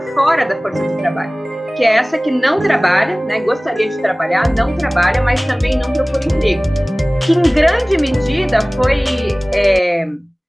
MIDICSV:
0, 0, Header, 1, 7, 480
1, 0, Start_track
1, 0, Key_signature, -3, "minor"
1, 0, Tempo, 461538
1, 788, Time_signature, 4, 2, 24, 8
1, 10183, End_track
2, 0, Start_track
2, 0, Title_t, "Pan flute"
2, 0, Program_c, 0, 75
2, 5109, Note_on_c, 0, 72, 92
2, 6027, Note_off_c, 0, 72, 0
2, 6069, Note_on_c, 0, 74, 80
2, 6297, Note_off_c, 0, 74, 0
2, 6309, Note_on_c, 0, 72, 80
2, 6537, Note_off_c, 0, 72, 0
2, 6549, Note_on_c, 0, 74, 121
2, 7467, Note_off_c, 0, 74, 0
2, 7509, Note_on_c, 0, 72, 87
2, 7960, Note_off_c, 0, 72, 0
2, 8948, Note_on_c, 0, 71, 98
2, 9866, Note_off_c, 0, 71, 0
2, 9909, Note_on_c, 0, 74, 75
2, 10137, Note_off_c, 0, 74, 0
2, 10148, Note_on_c, 0, 72, 90
2, 10183, Note_off_c, 0, 72, 0
2, 10183, End_track
3, 0, Start_track
3, 0, Title_t, "Synth keys"
3, 0, Program_c, 1, 88
3, 68, Note_on_c, 1, 71, 82
3, 294, Note_off_c, 1, 71, 0
3, 307, Note_on_c, 1, 72, 74
3, 759, Note_off_c, 1, 72, 0
3, 787, Note_on_c, 1, 72, 108
3, 1013, Note_off_c, 1, 72, 0
3, 1027, Note_on_c, 1, 74, 88
3, 1479, Note_off_c, 1, 74, 0
3, 1508, Note_on_c, 1, 72, 81
3, 1734, Note_off_c, 1, 72, 0
3, 1748, Note_on_c, 1, 75, 90
3, 2199, Note_off_c, 1, 75, 0
3, 2224, Note_on_c, 1, 72, 83
3, 2677, Note_off_c, 1, 72, 0
3, 2708, Note_on_c, 1, 68, 92
3, 2934, Note_off_c, 1, 68, 0
3, 2949, Note_on_c, 1, 72, 85
3, 3400, Note_off_c, 1, 72, 0
3, 3425, Note_on_c, 1, 71, 89
3, 3878, Note_off_c, 1, 71, 0
3, 3906, Note_on_c, 1, 68, 92
3, 4133, Note_off_c, 1, 68, 0
3, 4145, Note_on_c, 1, 72, 76
3, 4598, Note_off_c, 1, 72, 0
3, 4627, Note_on_c, 1, 72, 98
3, 4854, Note_off_c, 1, 72, 0
3, 4868, Note_on_c, 1, 74, 82
3, 5319, Note_off_c, 1, 74, 0
3, 5348, Note_on_c, 1, 72, 81
3, 5574, Note_off_c, 1, 72, 0
3, 5589, Note_on_c, 1, 75, 89
3, 6040, Note_off_c, 1, 75, 0
3, 6069, Note_on_c, 1, 74, 83
3, 6520, Note_off_c, 1, 74, 0
3, 6549, Note_on_c, 1, 72, 92
3, 6774, Note_off_c, 1, 72, 0
3, 6792, Note_on_c, 1, 74, 80
3, 7242, Note_off_c, 1, 74, 0
3, 7268, Note_on_c, 1, 72, 91
3, 7719, Note_off_c, 1, 72, 0
3, 7751, Note_on_c, 1, 71, 83
3, 7975, Note_off_c, 1, 71, 0
3, 7990, Note_on_c, 1, 72, 83
3, 8440, Note_off_c, 1, 72, 0
3, 8467, Note_on_c, 1, 71, 107
3, 8693, Note_off_c, 1, 71, 0
3, 8708, Note_on_c, 1, 74, 81
3, 9159, Note_off_c, 1, 74, 0
3, 9187, Note_on_c, 1, 71, 77
3, 9413, Note_off_c, 1, 71, 0
3, 9428, Note_on_c, 1, 74, 89
3, 9879, Note_off_c, 1, 74, 0
3, 9905, Note_on_c, 1, 71, 91
3, 10183, Note_off_c, 1, 71, 0
3, 10183, End_track
4, 0, Start_track
4, 0, Title_t, "Analog synth pad"
4, 0, Program_c, 2, 89
4, 0, Note_on_c, 2, 48, 78
4, 0, Note_on_c, 2, 60, 73
4, 0, Note_on_c, 2, 63, 70
4, 0, Note_on_c, 2, 67, 88
4, 750, Note_off_c, 2, 48, 0
4, 750, Note_off_c, 2, 67, 0
4, 789, Note_on_c, 2, 68, 89
4, 2689, Note_off_c, 2, 68, 0
4, 2708, Note_on_c, 2, 79, 86
4, 4629, Note_on_c, 2, 48, 79
4, 8426, Note_off_c, 2, 60, 0
4, 8426, Note_off_c, 2, 63, 0
4, 8430, Note_off_c, 2, 48, 0
4, 8468, Note_on_c, 2, 55, 81
4, 8468, Note_on_c, 2, 67, 73
4, 8469, Note_on_c, 2, 74, 90
4, 10183, Note_off_c, 2, 55, 0
4, 10183, Note_off_c, 2, 67, 0
4, 10183, Note_off_c, 2, 74, 0
4, 10183, Note_off_c, 2, 79, 0
4, 10183, End_track
5, 0, Start_track
5, 0, Title_t, "Felt piano"
5, 0, Program_c, 3, 0
5, 0, Control_c, 3, 64, 127
5, 0, Note_on_c, 3, 51, 66
5, 0, Note_on_c, 3, 55, 61
5, 0, Note_on_c, 3, 60, 65
5, 0, Note_on_c, 3, 67, 81
5, 735, Note_off_c, 3, 51, 0
5, 747, Note_off_c, 3, 55, 0
5, 758, Note_off_c, 3, 60, 0
5, 758, Note_on_c, 3, 51, 70
5, 769, Note_off_c, 3, 67, 0
5, 780, Note_on_c, 3, 56, 67
5, 801, Control_c, 3, 64, 0
5, 802, Note_on_c, 3, 60, 67
5, 823, Note_on_c, 3, 68, 76
5, 999, Control_c, 3, 64, 127
5, 2654, Note_off_c, 3, 51, 0
5, 2666, Note_off_c, 3, 56, 0
5, 2675, Note_on_c, 3, 51, 70
5, 2677, Note_off_c, 3, 60, 0
5, 2688, Note_off_c, 3, 68, 0
5, 2697, Note_on_c, 3, 56, 64
5, 2719, Note_on_c, 3, 60, 60
5, 2741, Note_on_c, 3, 68, 63
5, 4573, Note_off_c, 3, 51, 0
5, 4584, Note_off_c, 3, 56, 0
5, 4595, Note_off_c, 3, 60, 0
5, 4598, Note_on_c, 3, 51, 70
5, 4606, Note_off_c, 3, 68, 0
5, 4620, Note_on_c, 3, 55, 60
5, 4642, Note_on_c, 3, 60, 65
5, 4643, Control_c, 3, 64, 0
5, 4664, Note_on_c, 3, 67, 72
5, 4831, Control_c, 3, 64, 127
5, 6495, Note_off_c, 3, 51, 0
5, 6506, Note_off_c, 3, 55, 0
5, 6513, Note_on_c, 3, 51, 72
5, 6517, Note_off_c, 3, 60, 0
5, 6528, Note_off_c, 3, 67, 0
5, 6535, Note_on_c, 3, 55, 65
5, 6557, Note_on_c, 3, 60, 65
5, 6579, Note_on_c, 3, 67, 76
5, 8412, Note_off_c, 3, 51, 0
5, 8423, Note_off_c, 3, 55, 0
5, 8434, Note_off_c, 3, 60, 0
5, 8436, Note_on_c, 3, 47, 65
5, 8446, Note_off_c, 3, 67, 0
5, 8458, Note_on_c, 3, 55, 67
5, 8480, Note_on_c, 3, 62, 65
5, 8482, Control_c, 3, 64, 0
5, 8502, Note_on_c, 3, 67, 75
5, 8680, Control_c, 3, 64, 127
5, 10183, Note_off_c, 3, 47, 0
5, 10183, Note_off_c, 3, 55, 0
5, 10183, Note_off_c, 3, 62, 0
5, 10183, Note_off_c, 3, 67, 0
5, 10183, End_track
6, 0, Start_track
6, 0, Title_t, "808-style bass"
6, 0, Program_c, 4, 38
6, 4628, Note_on_c, 4, 36, 113
6, 5320, Note_off_c, 4, 36, 0
6, 5348, Note_on_c, 4, 43, 107
6, 5809, Note_off_c, 4, 43, 0
6, 5828, Note_on_c, 4, 36, 107
6, 6519, Note_off_c, 4, 36, 0
6, 6548, Note_on_c, 4, 36, 115
6, 6894, Note_off_c, 4, 36, 0
6, 6908, Note_on_c, 4, 43, 106
6, 7149, Note_on_c, 4, 55, 100
6, 7164, Note_off_c, 4, 43, 0
6, 7262, Note_off_c, 4, 55, 0
6, 7268, Note_on_c, 4, 48, 107
6, 7729, Note_off_c, 4, 48, 0
6, 7748, Note_on_c, 4, 36, 102
6, 8439, Note_off_c, 4, 36, 0
6, 8468, Note_on_c, 4, 31, 116
6, 9159, Note_off_c, 4, 31, 0
6, 9188, Note_on_c, 4, 38, 104
6, 9649, Note_off_c, 4, 38, 0
6, 9668, Note_on_c, 4, 31, 105
6, 10183, Note_off_c, 4, 31, 0
6, 10183, End_track
7, 0, Start_track
7, 0, Title_t, "Drums"
7, 4628, Note_on_c, 9, 36, 118
7, 4628, Note_on_c, 9, 42, 77
7, 4732, Note_off_c, 9, 36, 0
7, 4732, Note_off_c, 9, 42, 0
7, 4748, Note_on_c, 9, 42, 65
7, 4852, Note_off_c, 9, 42, 0
7, 4988, Note_on_c, 9, 42, 68
7, 5092, Note_off_c, 9, 42, 0
7, 5108, Note_on_c, 9, 42, 76
7, 5212, Note_off_c, 9, 42, 0
7, 5228, Note_on_c, 9, 42, 60
7, 5332, Note_off_c, 9, 42, 0
7, 5348, Note_on_c, 9, 36, 96
7, 5348, Note_on_c, 9, 42, 84
7, 5452, Note_off_c, 9, 36, 0
7, 5452, Note_off_c, 9, 42, 0
7, 5588, Note_on_c, 9, 39, 119
7, 5588, Note_on_c, 9, 42, 88
7, 5692, Note_off_c, 9, 39, 0
7, 5692, Note_off_c, 9, 42, 0
7, 5709, Note_on_c, 9, 42, 62
7, 5813, Note_off_c, 9, 42, 0
7, 5828, Note_on_c, 9, 36, 102
7, 5828, Note_on_c, 9, 42, 84
7, 5932, Note_off_c, 9, 36, 0
7, 5932, Note_off_c, 9, 42, 0
7, 5948, Note_on_c, 9, 42, 68
7, 6052, Note_off_c, 9, 42, 0
7, 6068, Note_on_c, 9, 42, 72
7, 6172, Note_off_c, 9, 42, 0
7, 6188, Note_on_c, 9, 42, 61
7, 6292, Note_off_c, 9, 42, 0
7, 6309, Note_on_c, 9, 42, 48
7, 6388, Note_off_c, 9, 42, 0
7, 6388, Note_on_c, 9, 42, 63
7, 6468, Note_off_c, 9, 42, 0
7, 6468, Note_on_c, 9, 42, 83
7, 6548, Note_off_c, 9, 42, 0
7, 6548, Note_on_c, 9, 36, 118
7, 6548, Note_on_c, 9, 42, 79
7, 6652, Note_off_c, 9, 36, 0
7, 6652, Note_off_c, 9, 42, 0
7, 6668, Note_on_c, 9, 42, 66
7, 6772, Note_off_c, 9, 42, 0
7, 6907, Note_on_c, 9, 36, 98
7, 6908, Note_on_c, 9, 42, 69
7, 7011, Note_off_c, 9, 36, 0
7, 7012, Note_off_c, 9, 42, 0
7, 7028, Note_on_c, 9, 42, 71
7, 7132, Note_off_c, 9, 42, 0
7, 7148, Note_on_c, 9, 42, 61
7, 7252, Note_off_c, 9, 42, 0
7, 7268, Note_on_c, 9, 36, 94
7, 7268, Note_on_c, 9, 42, 79
7, 7372, Note_off_c, 9, 36, 0
7, 7372, Note_off_c, 9, 42, 0
7, 7508, Note_on_c, 9, 39, 119
7, 7508, Note_on_c, 9, 42, 90
7, 7612, Note_off_c, 9, 39, 0
7, 7612, Note_off_c, 9, 42, 0
7, 7628, Note_on_c, 9, 42, 61
7, 7732, Note_off_c, 9, 42, 0
7, 7748, Note_on_c, 9, 36, 100
7, 7748, Note_on_c, 9, 39, 92
7, 7748, Note_on_c, 9, 42, 83
7, 7852, Note_off_c, 9, 36, 0
7, 7852, Note_off_c, 9, 39, 0
7, 7852, Note_off_c, 9, 42, 0
7, 7868, Note_on_c, 9, 42, 68
7, 7972, Note_off_c, 9, 42, 0
7, 7988, Note_on_c, 9, 42, 71
7, 8092, Note_off_c, 9, 42, 0
7, 8108, Note_on_c, 9, 42, 60
7, 8212, Note_off_c, 9, 42, 0
7, 8228, Note_on_c, 9, 42, 48
7, 8308, Note_off_c, 9, 42, 0
7, 8308, Note_on_c, 9, 42, 63
7, 8388, Note_off_c, 9, 42, 0
7, 8388, Note_on_c, 9, 42, 83
7, 8468, Note_off_c, 9, 42, 0
7, 8468, Note_on_c, 9, 36, 122
7, 8468, Note_on_c, 9, 42, 77
7, 8572, Note_off_c, 9, 36, 0
7, 8572, Note_off_c, 9, 42, 0
7, 8588, Note_on_c, 9, 42, 64
7, 8692, Note_off_c, 9, 42, 0
7, 8829, Note_on_c, 9, 42, 66
7, 8933, Note_off_c, 9, 42, 0
7, 8949, Note_on_c, 9, 42, 73
7, 9053, Note_off_c, 9, 42, 0
7, 9069, Note_on_c, 9, 42, 59
7, 9173, Note_off_c, 9, 42, 0
7, 9188, Note_on_c, 9, 36, 95
7, 9189, Note_on_c, 9, 42, 80
7, 9292, Note_off_c, 9, 36, 0
7, 9293, Note_off_c, 9, 42, 0
7, 9429, Note_on_c, 9, 39, 118
7, 9429, Note_on_c, 9, 42, 89
7, 9533, Note_off_c, 9, 39, 0
7, 9533, Note_off_c, 9, 42, 0
7, 9549, Note_on_c, 9, 42, 62
7, 9653, Note_off_c, 9, 42, 0
7, 9668, Note_on_c, 9, 36, 100
7, 9669, Note_on_c, 9, 42, 82
7, 9772, Note_off_c, 9, 36, 0
7, 9773, Note_off_c, 9, 42, 0
7, 9789, Note_on_c, 9, 42, 70
7, 9893, Note_off_c, 9, 42, 0
7, 9909, Note_on_c, 9, 42, 70
7, 10013, Note_off_c, 9, 42, 0
7, 10029, Note_on_c, 9, 42, 61
7, 10133, Note_off_c, 9, 42, 0
7, 10149, Note_on_c, 9, 42, 47
7, 10183, Note_off_c, 9, 42, 0
7, 10183, End_track
0, 0, End_of_file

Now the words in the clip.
fora da força de trabalho que é essa que não trabalha, né, gostaria de trabalhar, não trabalha, mas também não procura emprego, que em grande medida foi é,